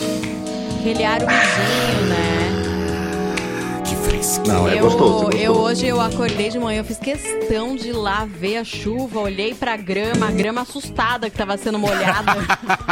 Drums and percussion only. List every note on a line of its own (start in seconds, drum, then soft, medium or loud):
0.22 finger snap medium
0.22 kick medium
0.22 closed hi-hat soft
0.47 closed hi-hat medium
0.70 kick loud
0.70 closed hi-hat soft
0.95 closed hi-hat medium
1.19 kick medium
1.19 closed hi-hat medium
1.45 finger snap loud
1.67 closed hi-hat soft
1.92 kick medium
1.92 closed hi-hat soft
2.08 closed hi-hat medium
2.24 closed hi-hat medium
2.40 kick loud
2.40 closed hi-hat medium
2.64 closed hi-hat medium
2.88 kick medium
2.88 closed hi-hat medium
3.13 closed hi-hat soft
3.37 finger snap loud
3.37 closed hi-hat medium
3.61 closed hi-hat medium
3.85 open hi-hat soft
4.09 finger snap medium
4.09 kick medium
4.09 closed hi-hat soft
4.33 closed hi-hat medium
4.57 kick medium
4.57 closed hi-hat medium
4.82 kick loud
4.82 closed hi-hat medium
5.07 closed hi-hat medium
5.32 finger snap loud
5.54 closed hi-hat medium
5.79 closed hi-hat soft
5.79 open hi-hat medium
5.95 closed hi-hat medium
6.11 closed hi-hat medium
6.27 kick loud
6.27 snare medium
10.14 kick loud
10.14 closed hi-hat medium
10.14 crash loud
10.38 closed hi-hat medium